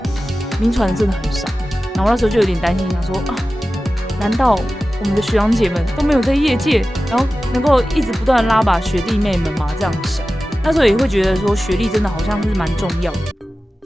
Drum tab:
CC |x---------------|----------------|----------------|----------------|
HH |xxoxxxoxxxoxoxox|xxoxxxoxxxoxxxox|xxoxxxoxxxoxoxox|xxoxxxoxxxoxxxox|
CP |-x--x-------x---|-x--x-------x---|-x--x-------x---|-x--x-------x---|
T2 |-o--o--o--o--o--|o--o--o--o--o--o|--o--o--o--o--o-|-o--o--o--o--o--|
BD |o---o---o---o---|o---o---o---o---|o---o---o---o---|o---o---o---o---|

CC |----------------|----------------|----------------|
HH |xxoxxxoxxxoxoxox|xxoxxxoxxxoxxxox|xxoxxxoxxxoxoxox|
CP |-x--x-------x---|-x--x-------x---|-x--x-------x---|
T2 |-o--o--o--o--o--|o--o--o--o--o--o|--o--o--o--o--o-|
BD |o---o---o---o---|o---o---o---o---|o---o---o---o---|